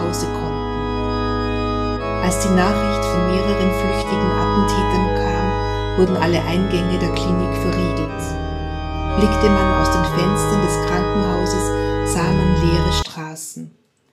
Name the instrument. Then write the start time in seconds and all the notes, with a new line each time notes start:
pipe organ
Already playing: G#1 G#2 B3 D#4 G#4
0.96 D#5
1.99 G#1 G#2 G#3 E4 G#4 C#5
4.05 G#1 G#2 G#3 D#4 G#4 B4
5.06 B4
6.07 G#1 G#2 E3 C#4 A4
7.07 E4
8.08 D#1 D#2 D#3 D#4 G4
9.09 C#5
10.10 G#1 G#2 D#3 D#4 G#4 B4
11.66 B4
12.18 D#1 D#2 D#3 D#4 G#4 B4